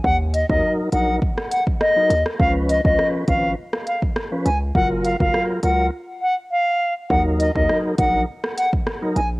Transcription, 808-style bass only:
\new Staff \with { instrumentName = "808-style bass" } { \clef bass \time 4/4 \key ees \minor \tempo 4 = 102 ees,8. ees,16 r8 bes,,8 r4. ees,16 r16 | des,8. des,16 r8 aes,,8 r4. des,8 | ges,,8. ges,,16 r8 des,8 r2 | ees,8. ees,16 r8 bes,,8 r4. bes,,8 | }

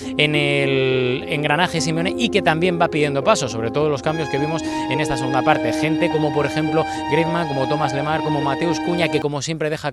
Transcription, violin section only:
\new Staff \with { instrumentName = "Violin section" } { \time 4/4 \key f \dorian \tempo 4 = 104 r1 | r2. aes''4 | bes''8. aes''8. g''8 bes''4 g''4 | bes''8. aes''8. g''8 bes''4 g''4 | }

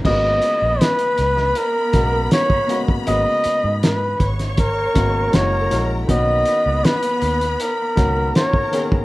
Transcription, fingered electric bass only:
\new Staff \with { instrumentName = "Fingered electric bass" } { \clef bass \time 4/4 \key gis \minor \tempo 4 = 80 gis,,8 r16 ais,,16 r8 cis,8 r8 b,,8 r4 | gis,,16 r8 gis,8. gis,,4 gis,,8 fis,,8 ais,,8 | b,,8 r16 cis,16 r8 dis,8 r8 cis,8 r4 | }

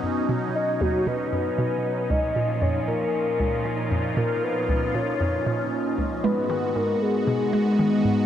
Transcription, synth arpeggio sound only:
\new Staff \with { instrumentName = "Synth arpeggio sound" } { \clef bass \time 4/4 \key bes \phrygian \tempo 4 = 116 fis,8 b,8 r8 dis,16 r16 b,16 r16 fis,8 b,8 r8 | des,16 r16 bes,16 r16 f,8 bes,8 r8 des,16 r16 bes,16 r16 f,8 | bes,8 r8 des,16 r16 bes,16 r16 f,8 bes,8 r8 des,16 r16 | aes16 r16 ees8 aes,8 r8 ces16 r16 aes16 r16 ees8 aes,8 | }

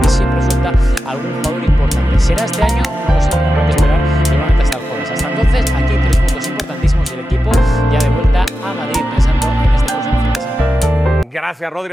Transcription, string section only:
\new Staff \with { instrumentName = "String section" } { \time 4/4 \key d \minor \tempo 4 = 64 << { <c bes d'>1 | <d c' e''>1 | <bes, c'>1 | } \\ { f1~ | f1 | d'1 | } >> }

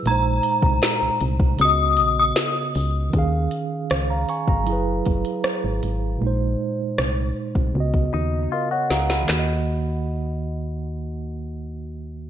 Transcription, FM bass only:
\new Staff \with { instrumentName = "FM bass" } { \clef bass \time 4/4 \key ees \minor \tempo 4 = 78 bes,,8 r16 c,16 r16 c,16 c,8 des,8 bes,,8 r8 des,8 | ees,8 r8 des,8 r16 aes,,16 ges,,8 ges,,16 r8 aes,,16 aes,,8 | bes,,8 r8 c,8 r16 c,16 des,8 ees,8 r8 des,8 | ees,1 | }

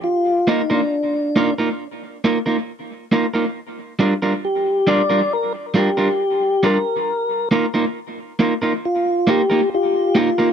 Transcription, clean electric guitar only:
\new Staff \with { instrumentName = "Clean electric guitar" } { \time 4/4 \key f \mixolydian \tempo 4 = 68 r8 <bes ees' f' bes'>16 <bes ees' f' bes'>16 r8 <bes ees' f' bes'>16 <bes ees' f' bes'>16 r8 <bes ees' f' bes'>16 <bes ees' f' bes'>16 r8 <bes ees' f' bes'>16 <bes ees' f' bes'>16 | r8 <g d' f' bes'>16 <g d' f' bes'>16 r8 <g d' f' bes'>16 <g d' f' bes'>16 r8 <g d' f' bes'>16 <g d' f' bes'>16 r8 <g d' f' bes'>16 r16 | r8 <bes ees' f' bes'>16 <bes ees' f' bes'>16 r8 <bes ees' f' bes'>16 <bes ees' f' bes'>16 r8 <bes ees' f' bes'>16 <bes ees' f' bes'>16 r8 <bes ees' f' bes'>16 <bes ees' f' bes'>16 | }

